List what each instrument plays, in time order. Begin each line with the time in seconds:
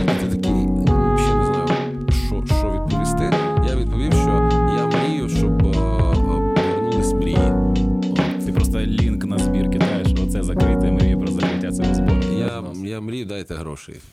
Already playing: tine electric piano F#3 B3 C#4 A4 A#4
0.08 snare, closed hi-hat
0.43 tine electric piano F#3 B3, closed hi-hat
0.48 sub bass F#1, tine electric piano C#4 D#4
0.84 sub bass G#1, tine electric piano C#3 A#3, kick, closed hi-hat
0.89 tine electric piano B3 F#4, flugelhorn G#4
1.27 closed hi-hat
1.54 closed hi-hat
1.67 snare, closed hi-hat
1.97 sub bass F#1
2.08 sub bass F#1, kick, closed hi-hat
2.49 sub bass F1, flugelhorn D#4, kick, closed hi-hat
2.86 tine electric piano D#3 A3
2.90 sub bass D#1, tine electric piano C#4 F4, flugelhorn F4, closed hi-hat
3.32 flugelhorn G#4, snare, closed hi-hat
3.57 kick
3.68 closed hi-hat
3.72 sub bass G#1
4.08 tine electric piano E3 A#3, closed hi-hat
4.12 sub bass A#1, tine electric piano C#4 G#4, flugelhorn G#4, kick
4.51 closed hi-hat
4.78 closed hi-hat
4.91 snare, closed hi-hat
5.21 sub bass G#1
5.32 sub bass G#1, tine electric piano E3 A#3, closed hi-hat
5.36 tine electric piano C#4 A#4
5.60 kick
5.73 sub bass A1, flugelhorn E4, closed hi-hat
5.99 kick
6.12 sub bass G1, tine electric piano G3 B3, flugelhorn A4, kick, closed hi-hat
6.16 tine electric piano C4 A4
6.22 tine electric piano C#4
6.56 snare, closed hi-hat
6.92 tine electric piano G3 B3, closed hi-hat
6.96 sub bass F#1, tine electric piano C#4 A4
7.33 sub bass G#1, tine electric piano F#3 B3, kick, closed hi-hat
7.37 tine electric piano C#4 A#4
7.75 closed hi-hat
8.03 closed hi-hat
8.16 snare, closed hi-hat
8.45 sub bass F#1
8.57 sub bass F#1, kick, closed hi-hat
8.98 kick, closed hi-hat
9.34 tine electric piano F#3 B3
9.39 sub bass F1, tine electric piano C#4 B4, closed hi-hat
9.81 snare, closed hi-hat
10.06 kick
10.16 closed hi-hat
10.21 sub bass F#1
10.56 tine electric piano F#3 B3 C#4, closed hi-hat
10.60 sub bass G#1, tine electric piano A#4, kick
11.00 kick, closed hi-hat
11.27 closed hi-hat
11.40 snare, closed hi-hat
11.69 sub bass F#1
11.79 sub bass F#1, tine electric piano F#3 B3, nylon-string guitar A#3 F#4
11.83 tine electric piano C#4 A#4, closed hi-hat
12.08 nylon-string guitar C#4 A#4, kick, closed hi-hat
12.22 closed hi-hat